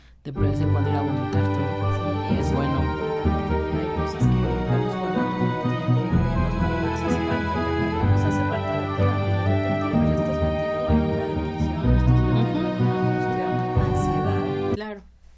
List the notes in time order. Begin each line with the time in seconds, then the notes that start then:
0.37 G1 G2 G3 D4 G4 G5
0.61 G2 D3 B4
0.85 G2 D3 D4 A4
1.09 D3 G4
1.33 G2 G3 D4 B4
1.57 G2 D3 G3
1.81 G2 D3 G3 D4 D5
1.98 D5
2.05 G2 D3
2.14 A4
2.29 D#2 D#3 G3 D#4 A#4
2.53 D#2 D#3 G3 C5
2.77 D#2 D#3 G3 D#4 G4 A#4
3.01 G3 A4
3.25 D#2 D#3 G3 D#4 G4
3.48 D#2 D#3 D#4 A#4
3.73 D#2 D#3 G4 A4
3.95 D#2 D#3 G3 G4
4.20 B1 B2 F#3 B3 D#4 F#4 F#5
4.44 B2 F#3 A#4
4.68 B2 D#3 D#4 G#4
4.92 F#3 F#4
5.15 B2 F#3 B3 D#4 B4
5.40 B2 F#3 B3
5.63 B2 D#3 F#3 D#4 D#5
5.80 D#5
5.87 B2 F#3
5.96 A#4
6.11 E1 E2 G#3 B3 E4 B4 G#5
6.35 E2 B2 G#3 C5
6.58 E2 E3 G#3 E4 B4
6.82 B2 A4
7.06 E2 G#3 B3 E4 G#4
7.30 E2 G#3 B3 B4
7.53 E2 E3 G#3 E4 G#4
7.78 E2 B2 G#3
7.92 A4
8.01 G1 G2 G3 B3 D4 B4 G5
8.25 G2 D3 G3
8.49 G2 D3 D4 E5
8.73 D3
8.87 D5
8.97 G2 G3 B3 D4 D5
9.21 G2 G3 B3
9.44 G2 D3 D4 E5
9.68 G2 D3 G3
9.82 D5
9.92 D#2 D#3 G3 A#3 D#4 D#5
10.16 D#2 G3 A#3
10.40 D#2 D#3 G4
10.63 A#3
10.87 D#2 D#3 G3 A#3 D#4 A#4
11.11 D#2 G3 D#4
11.35 D#2 D#3 G4
11.58 D#2 G3 A#3
11.82 B1 B2 B3 D#4 D#5
12.07 B2 F#3 F#4
12.31 B2 D#3 D#4 F4
12.55 F#3 D#4
12.78 B2 B3 D#4 F#4
13.03 B2 F#3 B3
13.27 B2 D#3 D#4
13.51 B2 F#3
13.75 G1 G2 B3 D4 F#4 G5
13.99 G2 D3 G3
14.23 G2 D3 B3 D4 G4
14.47 D3 F4
14.72 G2 B3 E4